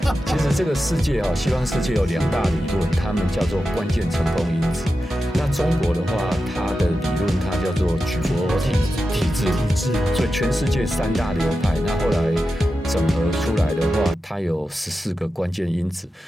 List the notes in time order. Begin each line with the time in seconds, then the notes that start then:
Already playing: A3 C#4 E4 B4 D#5
0.03 A1, kick, closed hi-hat
0.15 closed hi-hat
0.26 A1 A2 B3 E4 A4 C#5, kick, closed hi-hat
0.39 A1 A2 B3 E4 A4 C#5, closed hi-hat
0.50 A2, kick, snare, closed hi-hat
0.75 A1 E3 B3 E4 A4 C#5, closed hi-hat
0.86 closed hi-hat
0.99 E1 G#3 B3 F#4 B4, kick, closed hi-hat
1.23 E1 E3 B3 F#4 G#4 E5, closed hi-hat
1.35 closed hi-hat
1.47 E1, kick, snare, closed hi-hat
1.71 E1 E3 B3 F#4 G#4 E5, closed hi-hat
1.84 closed hi-hat
1.96 E1, kick, closed hi-hat
2.08 closed hi-hat
2.20 E1 E3 B3 F#4 G#4 E5, closed hi-hat
2.32 E1 E3 B3 F#4 G#4 E5, closed hi-hat
2.44 E1, kick, snare, closed hi-hat
2.68 E1 E3 B3 F#4 G#4 E5, closed hi-hat
2.81 closed hi-hat
2.93 E1, kick, closed hi-hat
3.17 E1 E3 B3 F#4 G#4 E5, closed hi-hat
3.29 closed hi-hat
3.41 E1, kick, snare, closed hi-hat
3.65 E1 E3 B3 F#4 G#4 E5, closed hi-hat
3.77 closed hi-hat
3.89 E1, kick, closed hi-hat
4.01 closed hi-hat
4.14 E1 E3 B3 F#4 G#4 E5, kick, closed hi-hat
4.26 E1 E3 B3 F#4 G#4 E5, closed hi-hat
4.38 E2, kick, snare, closed hi-hat
4.62 E1 B2 B3 F#4 G#4 E5, closed hi-hat
4.74 closed hi-hat
4.86 B1 F#3 B3 D#4 D#5, kick, closed hi-hat
5.10 B1 B2 B3 D#4 F#4 D#5, closed hi-hat
5.21 closed hi-hat
5.35 B1, kick, snare, closed hi-hat
5.59 B1 B2 B3 D#4 F#4 D#5, closed hi-hat
5.71 closed hi-hat
5.83 B1, kick, closed hi-hat
5.94 closed hi-hat
6.07 B1 B2 B3 D#4 F#4 D#5, closed hi-hat
6.18 B1 B2 B3 D#4 F#4 D#5, closed hi-hat
6.32 B1, kick, snare, closed hi-hat
6.55 B1 B2 B3 D#4 F#4 D#5, closed hi-hat
6.68 closed hi-hat
6.80 B1, kick, closed hi-hat
7.04 B1 B2 B3 D#4 F#4 D#5, closed hi-hat
7.16 closed hi-hat
7.28 B1, kick, snare, closed hi-hat
7.41 closed hi-hat
7.52 B1 B2 B3 D#4 F#4 D#5, snare, closed hi-hat
7.65 closed hi-hat
7.76 B1, kick, closed hi-hat
7.88 closed hi-hat
8.01 B1 B2 B3 D#4 F#4 D#5, kick, closed hi-hat
8.12 B1, closed hi-hat
8.25 F#1, snare, closed hi-hat
8.37 closed hi-hat
8.49 F#1 G#2 B3 D#4 F#4 C#5, closed hi-hat
8.61 closed hi-hat
8.73 G#1 D#3 G#3 B3 G#4 B4, kick, closed hi-hat, crash
8.85 D#4
8.97 G#1 G#2 B3 D#4 G#4 D#5, closed hi-hat
9.09 G#4, closed hi-hat
9.21 G#1 D#4, kick, snare, closed hi-hat
9.34 D#4
9.46 G#1 G#2 B3 D#4 F#4 G#4 D#5, closed hi-hat
9.58 D#4, closed hi-hat
9.70 G#1 D#4, kick, closed hi-hat
9.82 B4, closed hi-hat
9.94 G#1 G#2 B3 D#4 G#4 D#5, closed hi-hat
10.06 G#1 G#2 B3 D#4 G#4 D#5, closed hi-hat
10.18 G#1, kick, snare, closed hi-hat
10.43 G#1 E3 B3 D#4 G#4 D#5, closed hi-hat
10.56 closed hi-hat
10.67 E1 E3 G#3 G#4, kick, closed hi-hat
10.79 B3
10.91 E1 E3 B3 E4 G#4 E5, closed hi-hat
11.03 E4, closed hi-hat
11.15 E1 B3, kick, snare, closed hi-hat
11.27 B3
11.39 E1 E3 B3 D#4 E4 G#4 E5, closed hi-hat
11.51 B3, closed hi-hat
11.63 E1 B3, kick, closed hi-hat
11.75 G#4, closed hi-hat
11.88 E1 E3 B3 E4 G#4 E5, closed hi-hat
12.00 E1 E3 B3 E4 G#4 E5, closed hi-hat
12.12 E2, kick, snare, closed hi-hat
12.36 E1 B3 E4 G#4 E5, closed hi-hat
12.49 closed hi-hat
12.60 C#2 G#3 C#4 G#4 C#5, kick, closed hi-hat
12.73 C#4
12.85 C#2 C#3 G#3 C#4 E4 C#5, closed hi-hat
12.97 E4, closed hi-hat
13.09 C#2 C#4, kick, snare, closed hi-hat
13.21 C#4
13.33 C#2 C#3 G#3 C#4 D#4 E4 C#5, closed hi-hat
13.45 C#4, closed hi-hat
13.57 C#2 C#4, kick, closed hi-hat
13.69 G#4, closed hi-hat
13.81 C#2 C#3 G#3 C#4 E4 C#5, closed hi-hat
13.94 C#2 C#3 G#3 C#4 E4 C#5, closed hi-hat
14.06 C#2, kick, snare, closed hi-hat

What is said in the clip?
其实这个世界啊，西方世界有两大理论，他们叫做关键成功因子。那中国的话，它的理论它叫做举国体体制，体制。所以全世界三大流派，那后来。整合出来的话，它有十四个关键因子。